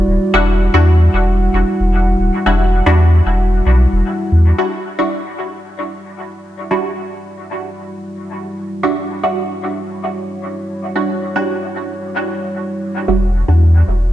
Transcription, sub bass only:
0.07 D1
0.34 E1
0.74 E2
1.13 E1
1.53 E1
1.80 E1
2.19 D1
2.46 E1
2.86 E2
3.26 E1
3.66 B1
3.92 E1
4.32 E2
13.08 E1
13.48 E2
13.88 E1

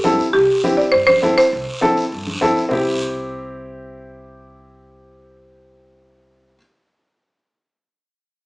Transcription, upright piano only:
0.04 C4 E4 A4
0.64 C4 E4 G4
1.22 C4 E4 A4
1.81 C4 E4 A4
2.41 C4 E4 A4
2.69 C4 E4
2.73 G4

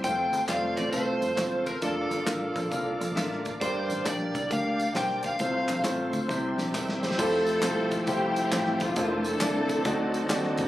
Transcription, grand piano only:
0.05 A3 C4 F4 C5
0.50 A3 C4 F4 D5
0.93 A3 C4 F4 A4
1.36 A3 C4 F4 C5
1.82 A#3 D4 F4 D5
2.26 A#3 D4 F4 A#4
2.71 A#3 D4 F4 A#4
3.16 A#3 D4 F4 E5
3.60 G2 A#3 D4 G4 D5
4.05 A#3 D4 G4 D5
4.50 A#3 D4 G4 A#4
4.95 A#3 D4 G4 C5
5.40 C3 A3 C4 F4 C5
5.84 A3 C4 F4 C5
6.28 C3 G3 C4 E4 C5
6.74 A#4 E5
7.03 G4 C5
7.19 A3 E4 F4 G4 C5
7.63 A3 E4 F4 G4 C5
8.08 A3 E4 F4 G4 C5
8.53 A3 E4 F4 G4 C5
8.97 A#3 D4 E4 A4 C5
9.41 A#3 D4 E4 A4 D5
9.85 D3 C4 D#4 F#4 A4 D5
10.30 C4 D#4 F#4 A4 D5

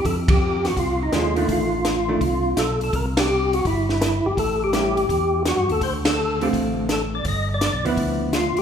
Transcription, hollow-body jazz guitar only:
1.12 D3 G#3 C#4
1.36 D#3 A3 D4
2.09 D#3 A3 D4
4.73 G3 C#4 E4
6.42 D3 A3 C4 F4
7.85 F3 B3 E4

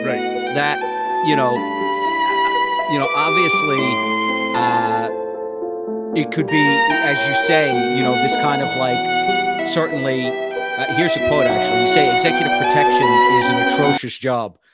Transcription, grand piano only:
Already playing: A2 A3 B3
0.10 F#4
0.35 B4
0.58 F#4
0.82 B4
1.06 F#4
1.31 A3
1.56 G2
1.80 G3
2.05 E4
2.29 G4
2.55 B4
2.79 E5
3.04 B4
3.27 G4
3.53 G3
3.78 A2
4.03 A3
4.29 C4
4.55 F4
4.83 A4
5.08 C5
5.34 A4
5.62 F4
5.87 A3
6.13 A#2
6.39 G3
6.65 A#3
6.91 E4
7.17 C#5
7.43 A#4
7.72 B2
8.01 A3
8.32 D#4 B4
8.63 E2
8.95 B2
9.27 G3
9.59 E4
9.92 B4
10.24 G4
10.56 B4
10.88 E4
11.19 B2
11.49 B1
11.69 F#4
11.89 E4
12.08 F#4
12.27 B3
12.47 D5
12.66 F#4
12.86 B3
13.06 F#4
13.25 B3
13.44 C#4
13.65 B3
13.83 C#2

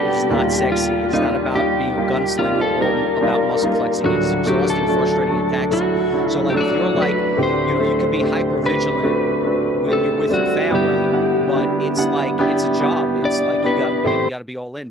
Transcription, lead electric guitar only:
Already playing: G4
0.72 F4
1.13 D#4
1.55 G4
2.39 F4
2.61 A4
2.82 A#4
4.06 F#4
4.48 G4
4.70 A4
5.73 F#4
6.29 E4
6.50 G4
6.57 F#4 D5
7.02 B4
7.43 C5
8.66 B4
9.93 A4
10.34 F#4
10.75 G4
13.25 D5
13.66 B4
14.07 C5

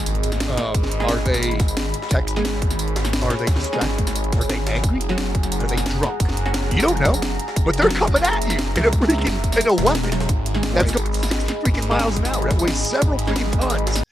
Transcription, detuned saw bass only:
Already playing: G#1
0.23 G#1
0.75 G#1
1.60 G#1
2.11 G#1
2.96 G#1
3.47 D#2
3.81 G#1
4.84 F#1
5.69 F#1
6.20 F#1
7.05 F#1
7.56 F#1
8.42 F#1
9.27 F#1
10.29 G#1
11.14 G#1
11.65 G#1
12.51 G#1
13.02 G#1
13.87 G#1

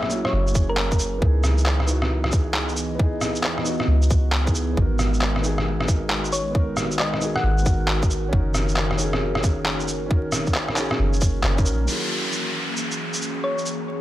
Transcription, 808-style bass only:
Already playing: A#1
0.33 F#1
1.22 C#2
3.36 E2
3.88 C#2
4.77 G#1
6.91 B1
7.44 G#1
8.33 F#1
10.47 A#1
10.99 F#1
11.44 F#1
11.66 A#1

